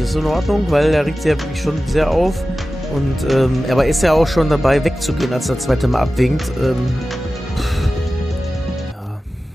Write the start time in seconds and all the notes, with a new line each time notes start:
Already playing: F#1 C#3 F3 F#3 G#3 C#4 A#4 F#5
0.11 C#4, kick, closed hi-hat
0.21 C#3, cross-stick, closed hi-hat
0.26 closed hi-hat
0.29 closed hi-hat
0.34 A#1 F#3, cross-stick, closed hi-hat
0.37 closed hi-hat
0.42 G#3, closed hi-hat
0.45 kick, closed hi-hat
0.58 F#3, low conga
0.69 F3, kick, closed hi-hat
0.82 F#3, closed hi-hat
0.93 kick, closed hi-hat
1.06 F#3, closed hi-hat, low conga
1.17 F#3, closed hi-hat
1.30 kick, cross-stick, closed hi-hat
1.40 F#3 C#5, clap, closed hi-hat
1.54 kick, closed hi-hat
1.64 F#3, closed hi-hat, low conga
1.77 C#4, kick, closed hi-hat
1.88 D#1 C#3 D#3 A#4, closed hi-hat
2.01 F#3, cross-stick, closed hi-hat
2.12 G#3, kick, cross-stick, closed hi-hat
2.21 A#3
2.25 F#3, closed hi-hat
2.28 closed hi-hat
2.30 closed hi-hat
2.33 F3, kick, closed hi-hat
2.36 C#5, closed hi-hat
2.39 closed hi-hat
2.42 closed hi-hat
2.46 F#3, closed hi-hat, low conga
2.59 kick, clap, closed hi-hat
2.73 F#3, closed hi-hat
2.83 F#3 D#5, closed hi-hat
2.96 kick, cross-stick, closed hi-hat
2.99 kick
3.03 F#3 F5, kick
3.07 kick
3.11 kick
3.15 kick
3.20 kick, closed hi-hat
3.31 F#3, clap, closed hi-hat
3.44 C#4, kick, closed hi-hat
3.55 C#3, closed hi-hat
3.68 F#3, cross-stick, closed hi-hat
3.78 D#1 G#3 F5, kick, closed hi-hat
3.92 F#3, closed hi-hat
4.02 F3, kick, cross-stick, closed hi-hat
4.16 F#1 F#3, cross-stick, closed hi-hat
4.26 C#5, kick, closed hi-hat
4.39 F#3
4.50 F#3 D#5, closed hi-hat
4.63 kick, closed hi-hat
4.74 F#3, closed hi-hat
4.87 kick, closed hi-hat, low conga
4.97 G#1 A#4, closed hi-hat
5.11 F#3, kick, cross-stick, closed hi-hat
5.21 A#3, clap, closed hi-hat
5.35 C#4, closed hi-hat
5.45 C#4 G#4, kick, closed hi-hat, low conga
5.58 C#4, closed hi-hat
5.69 B1 B2 F3, closed hi-hat
5.82 F#3, kick, cross-stick, closed hi-hat
5.93 cross-stick, closed hi-hat
6.06 F#3, kick, closed hi-hat
6.17 F#3 B4, closed hi-hat
6.24 B3 G#4
6.30 D#5, low conga
6.40 F#3, kick, clap, closed hi-hat
6.54 closed hi-hat
6.64 F#3 C#5, kick, closed hi-hat
6.77 C#4, cross-stick, closed hi-hat
6.88 C#3 B4, kick, closed hi-hat
7.01 F#3, closed hi-hat
7.12 G#3, clap, closed hi-hat
7.25 F#3, kick, cross-stick, closed hi-hat
7.35 F3 A#4, closed hi-hat
7.49 F#3, kick, cross-stick, closed hi-hat
7.59 B1 G#4, closed hi-hat
7.73 F#3, kick
7.78 closed hi-hat
7.83 F#3, cross-stick, closed hi-hat
7.96 D#2, cross-stick, closed hi-hat
8.07 F#3, kick, closed hi-hat
8.20 low conga
8.31 F#3 C#5, kick, closed hi-hat
8.44 C#4, closed hi-hat
8.55 C#3, kick, closed hi-hat
8.68 F#3, closed hi-hat, low conga
8.78 G#3, closed hi-hat